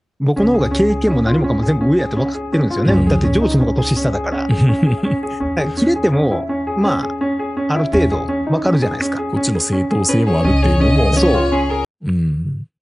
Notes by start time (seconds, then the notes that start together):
0.36 C#2 C#4
0.54 G#4
0.71 C#4
0.90 G#4
1.07 C#4
1.26 F4
1.44 C#4
1.63 G#4
1.81 C#4
1.99 G#4
2.16 C#4
2.34 G#4
2.52 C#4
2.70 F4
2.88 C#2 C#4
3.06 G#4
3.24 C#4
3.42 D#4
3.60 C#4
3.78 G#4
3.96 C#4
4.14 G#4
4.32 C#4
4.50 G#4
4.69 C#4
4.86 G#4
5.05 C#4
5.23 G#4
5.40 E2 C#4
5.58 G#4
5.77 C#4
5.95 G#4
6.13 C#4
6.31 E4
6.49 C#4
6.67 G#4
6.85 C#4
7.03 G#4
7.21 C#4
7.39 G#4
7.57 C#4
7.75 E4
7.92 E2 C#4
8.11 G#4
8.29 C#4
8.47 D#4
8.64 C#4
8.82 G#4
9.01 C#4
9.19 G#4
9.36 C#4
9.55 G#4
9.72 C#4
9.90 G#4
10.09 C#4 B4
10.26 G#4 C#5
10.44 C#2 C#4 D#5
10.62 G#4 C#5
10.80 C#4 D#5
10.98 G#4
11.16 C#4 C#5
11.34 F4
11.52 C#4 G#4
11.70 G#4 A#4